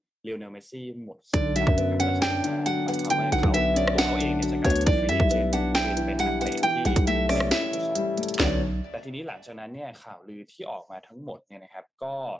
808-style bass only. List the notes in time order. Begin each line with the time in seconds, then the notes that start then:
1.34 B1
1.67 F#2
3.32 B1
3.43 B1
4.64 D2
4.87 B1
5.09 F#2
5.20 B1
6.85 B1
6.96 B1
8.40 B1